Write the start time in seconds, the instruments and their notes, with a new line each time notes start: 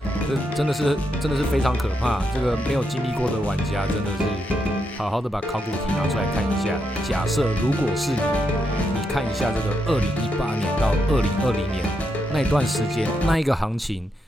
Already playing: upright bass A1
0.05 grand piano C#4 C#5 E5, high conga
0.15 high conga
0.21 upright bass D2, high bongo, low bongo, short guiro, claves
0.35 grand piano F3 F4 F5, high bongo, low conga, short guiro
0.50 grand piano F3 F4 F5, high bongo, high conga, long guiro
0.67 high conga, claves
0.81 grand piano A3 A4 D5, high bongo, high conga, short guiro
0.97 upright bass G1, high conga, short guiro
1.12 grand piano A#3 A#4 D5, high bongo, high conga, low conga, long guiro, claves
1.28 grand piano A#3 A#4 D5, high conga, low conga
1.43 upright bass C2, high bongo, low bongo, high conga, short guiro
1.59 grand piano G3 G4 G5, high conga, short guiro
1.74 high bongo, high conga, long guiro, claves
1.89 grand piano C4 C5 E5, high bongo, high conga
2.04 high bongo, high conga, short guiro, claves
2.20 upright bass A1, grand piano G3 G4 G5, high bongo, high conga, short guiro
2.35 grand piano C#4 C#5 E5, high bongo, high conga, long guiro
2.51 upright bass C#2, grand piano C#4 C#5 E5, high conga
2.66 upright bass D2, high bongo, low bongo, high conga, short guiro, claves
2.81 grand piano F3 F4 F5, high bongo, short guiro
2.97 grand piano F3 F4 F5, high bongo, high conga, long guiro
3.12 high conga, claves
3.27 grand piano A3 A4 D5, high bongo, high conga, short guiro
3.43 upright bass G1, high conga, short guiro
3.59 grand piano A#3 A#4 D5, high bongo, high conga, low conga, long guiro, claves
3.74 grand piano A#3 A#4 D5, high conga
3.88 upright bass C2, high bongo, low bongo, high conga, short guiro
4.04 grand piano G3 G4 G5, high conga, short guiro
4.19 upright bass C2, grand piano E4 G4 C5, high bongo, high conga, long guiro, claves
4.50 upright bass C2, grand piano E4 G4 C5, high bongo, high conga, long guiro, claves
4.65 upright bass C2, grand piano E4 G4 C5, high bongo, high conga, long guiro, claves
5.42 grand piano F3 F4 F5, cowbell, high conga, long guiro
5.58 high conga, claves
5.67 trombone section E4
5.73 grand piano A3 A4 D5, trombone section A3 D4, cowbell, high conga, short guiro
5.88 upright bass G1, grand piano G3 G4 G5, cowbell, high conga, short guiro
6.03 trombone section G3 A#3, cowbell, high conga, low conga, long guiro, claves
6.19 grand piano A#3 A#4 D5, high conga, low conga
6.34 upright bass C2, trombone section D3 A3, grand piano A#3 A#4 D5, cowbell, high conga, short guiro
6.50 trombone section E3 G3, grand piano G3 G4 G5, high conga, short guiro
6.65 cowbell, high conga, long guiro, claves
6.81 grand piano C4 C5 E5, high conga
6.95 grand piano G3 G4 G5, cowbell, high conga, short guiro, claves
7.11 upright bass A1, grand piano C#4 C#5 E5, cowbell, high conga, short guiro
7.26 cowbell, high conga, long guiro
7.41 grand piano C#4 C#5 E5, high conga
7.57 upright bass D2, cowbell, high conga, short guiro, claves
7.72 grand piano F3 F4 F5, cowbell, high conga, short guiro
7.86 grand piano F3 F4 F5, cowbell, high conga, long guiro
8.03 high conga, claves
8.17 grand piano A3 A4 D5, trombone section A3 D4, cowbell, high conga, short guiro
8.32 upright bass G1, grand piano G3 G4 G5, cowbell, high conga, short guiro
8.49 trombone section G3 A#3, cowbell, high conga, low conga, long guiro, claves
8.63 trombone section F3 A3, grand piano A#3 A#4 D5, high conga
8.79 upright bass C2, grand piano A#3 A#4 D5, cowbell, high conga, short guiro
8.94 trombone section E3 G3, grand piano G3 G4 G5, high conga, short guiro
9.10 cowbell, high conga, long guiro, claves
9.25 grand piano C4 C5 E5, high conga
9.39 grand piano G3 G4 G5, cowbell, high conga, short guiro, claves
9.54 upright bass A1, grand piano C#4 C#5 E5, cowbell, high conga, short guiro
9.71 cowbell, high conga, long guiro
9.86 grand piano C#4 C#5 E5, high conga
10.00 upright bass D2, cowbell, high conga, short guiro, claves
10.16 grand piano F3 F4 F5, cowbell, high conga, short guiro
10.32 grand piano F3 F4 F5, cowbell, high conga, long guiro
10.48 high conga, claves
10.62 grand piano A3 A4 D5, trombone section A3 D4, cowbell, high conga, short guiro
10.77 upright bass G1, grand piano G3 G4 G5, cowbell, short guiro
10.92 trombone section G3 A#3, cowbell, high conga, low conga, long guiro, claves
11.08 grand piano A#3 A#4 D5, high conga, low conga
11.22 upright bass C2, trombone section D3 A3, grand piano A#3 A#4 D5, cowbell, high conga, short guiro
11.37 trombone section E3 G3, grand piano G3 G4 G5, high conga, short guiro
11.54 cowbell, high conga, long guiro, claves
11.69 grand piano C4 C5 E5, high conga
11.84 grand piano G3 G4 G5, cowbell, high conga, short guiro, claves
11.99 upright bass A1, grand piano C#4 C#5 E5, cowbell, high conga, short guiro
12.15 cowbell, high conga, long guiro
12.29 grand piano C#4 C#5 E5, high conga
12.45 upright bass D2, cowbell, high conga, short guiro, claves
12.60 grand piano F3 F4 F5, cowbell, high conga, short guiro
12.75 grand piano F3 F4 F5, cowbell, high conga, long guiro
12.91 high conga, claves
13.04 trombone section D3 F3, grand piano A3 A4 D5, cowbell, high conga, short guiro
13.21 upright bass G1, grand piano G3 G4 G5, cowbell, high conga, short guiro